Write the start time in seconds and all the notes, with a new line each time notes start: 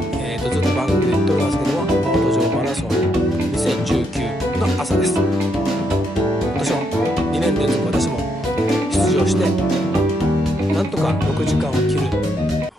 Already playing: G3 A3 B3 D4 E4 A4
0.02 ride
0.13 C#3, kick, ride
0.38 B3 B4, kick, hi-hat pedal, ride
0.52 F#2 B3, ride
0.63 D4 D5, snare, ride
0.76 C#4
0.88 G2 F#3 A3 B3 D4 E4 F#4, kick, hi-hat pedal, ride
1.02 B3, muted fretless electric bass stroke, snare, ride, high conga
1.13 G2 G3 E4 G4, ride
1.28 B3 B4, snare
1.38 D4 D5, hi-hat pedal, ride
1.52 C#3 A3 B3 G4 D5, kick, ride
1.65 snare, ride
1.77 G3 G4, high conga
1.88 G2 B3 E4 B4, kick, hi-hat pedal, ride, low conga
2.03 E4 E5, ride
2.13 A2 G3 B3 C#4 F#4, kick, snare, high conga
2.40 snare, hi-hat pedal
2.52 C#3 B3, low conga
2.64 D4, snare
2.77 C#4, kick, high conga
2.89 A2 G3 B3 C#4 F#4, snare, hi-hat pedal, low conga
2.94 F#3
3.03 B3, muted fretless electric bass stroke, floor tom, low conga
3.14 E2 G3 B3 D4 F#4, kick, ride
3.19 G3 G4
3.30 snare
3.40 D4, snare, hi-hat pedal, ride
3.54 A2 G3 B3 D4 A4, kick, ride
3.66 snare, ride
3.79 high conga
3.89 E2 F#4, kick, hi-hat pedal, ride, low conga
4.04 ride
4.15 C#3 A3 A4, kick, ride
4.40 B3 B4, kick, hi-hat pedal, ride
4.53 F#2 B3, snare, ride
4.65 D4, snare, ride
4.79 C#4
4.90 G2 F#3 A3 B3 D4 E4 F#4, kick, hi-hat pedal, ride, low conga
5.03 B3, muted fretless electric bass stroke, ride, high conga
5.15 G2 G3 E4 G4, ride
5.31 snare
5.40 D4, snare, hi-hat pedal, ride
5.54 C#3 A3 B3 E4 D5, kick, ride
5.65 snare, ride
5.79 high conga
5.90 G2 E4, kick, hi-hat pedal, ride, low conga
6.04 ride
6.15 A2 G3 B3 C#4 F#4 G4, kick, ride
6.41 B3 B4, kick, hi-hat pedal, ride
6.56 C#3 B3, snare
6.66 A3 D4 A4, snare, ride
6.81 C#4
6.91 A2 G3 B3 C#4 E4 B4, hi-hat pedal, ride, low conga
7.05 B3, muted fretless electric bass stroke, ride, high conga
7.16 E2 G3 B3 D4 F#4, kick, ride
7.32 snare
7.42 G3 D4 G4, snare, hi-hat pedal, ride
7.56 A2 G3 B3 D4 G4, kick, ride
7.67 snare, ride
7.82 high conga
7.93 E2 A3 F#4 A4, kick, hi-hat pedal, ride, low conga
8.07 ride
8.18 C#3, kick, ride
8.44 B3 B4, kick, hi-hat pedal, ride
8.58 A2 B3, snare, ride
8.68 D4 D5, snare, ride
8.82 C#4
8.92 G2 F#3 A3 B3 D4 E4 F#4, kick, hi-hat pedal, ride, low conga
9.07 B3, muted fretless electric bass stroke, snare, ride, high conga
9.18 G2 G4, ride
9.34 snare, high conga
9.44 E4, snare, hi-hat pedal, ride
9.58 C#3 A3 B3 E4 D5, kick, ride
9.70 snare, ride
9.84 high conga
9.94 G2 G3 G4, kick, hi-hat pedal, ride, low conga
10.09 ride
10.20 D#2 G3 B3 C#4 F#5, kick, ride
10.46 kick, hi-hat pedal, ride
10.59 G2 B3, snare
10.70 D#4, snare
10.85 C#4, high tom
10.97 D#3 G3 B3 C#4 D#4, hi-hat pedal, mid tom, low conga
11.09 B3, muted fretless electric bass stroke, floor tom, high conga
11.21 G#1 A#3 B3 D#4 F#4, kick, crash
11.47 D#2 D#4, hi-hat pedal, ride, low conga
11.61 ride, high conga
11.73 G#1 F#4, snare, hi-hat pedal, ride
11.98 F#4 G#4, hi-hat pedal, ride, low conga
12.12 G#2 B4, kick
12.22 C#5, hi-hat pedal, ride, high conga
12.37 D#2 D#5
12.49 D#5, kick, snare, hi-hat pedal, ride
12.62 B3, ride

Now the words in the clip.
えっ、とずっと番組で言っておりますけども熊本城マラソン 2019の朝です。今年も 2年連続私も 出場して なんとか6時間を切る